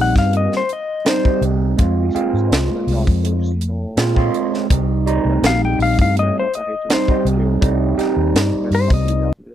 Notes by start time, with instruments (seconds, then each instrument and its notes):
Already playing: fingered electric bass A#1, tine electric piano G3 C4 D#4
0.01 electric slide guitar F#5
0.16 fingered electric bass G2, electric slide guitar F5, kick, snare
0.33 electric slide guitar D#5, closed hi-hat
0.52 snare
0.57 electric slide guitar C5
0.69 electric slide guitar D#5, closed hi-hat
1.05 tine electric piano G3 C4 D#4, electric slide guitar C5, snare, closed hi-hat
1.24 tine electric piano G3 C4 D#4, kick
1.41 fingered electric bass C2, closed hi-hat
1.77 fingered electric bass F2, tine electric piano G#3 C4 F4, kick, closed hi-hat
2.14 tine electric piano G#3 C4 F4, muted fingered electric bass stroke, closed hi-hat
2.34 fingered electric bass G#2
2.51 fingered electric bass C2, snare, closed hi-hat
2.70 muted fingered electric bass stroke
2.87 fingered electric bass C2, open hi-hat
3.07 fingered electric bass F2, kick
3.25 closed hi-hat
3.61 closed hi-hat
3.97 fingered electric bass A#2, tine electric piano G#3 C4 F4, snare, closed hi-hat
4.15 tine electric piano G#3 C4 F4, kick
4.34 closed hi-hat
4.54 snare
4.70 fingered electric bass C2, tine electric piano G3 C4 D#4, kick, closed hi-hat
5.06 tine electric piano G3 C4 D#4, closed hi-hat
5.25 fingered electric bass C2
5.42 fingered electric bass A#1, snare, closed hi-hat
5.46 electric slide guitar F5
5.65 electric slide guitar G5
5.79 fingered electric bass A#1, electric slide guitar F5, open hi-hat
5.99 fingered electric bass G2, electric slide guitar F5, kick
6.17 electric slide guitar D#5, closed hi-hat
6.40 electric slide guitar C5
6.54 electric slide guitar D#5, closed hi-hat
6.89 tine electric piano G3 C4 D#4, electric slide guitar C5, snare, closed hi-hat
7.08 tine electric piano G3 C4 D#4, kick
7.25 fingered electric bass C2, closed hi-hat
7.61 fingered electric bass C2, tine electric piano G3 C4 D#4, kick, closed hi-hat
7.97 tine electric piano G3 C4 D#4, muted fingered electric bass stroke, snare, closed hi-hat
8.16 fingered electric bass D#2
8.34 fingered electric bass G2, snare, closed hi-hat
8.54 muted fingered electric bass stroke
8.71 fingered electric bass G2, electric slide guitar C5, open hi-hat
8.90 fingered electric bass C2, electric slide guitar D#5, kick
9.08 closed hi-hat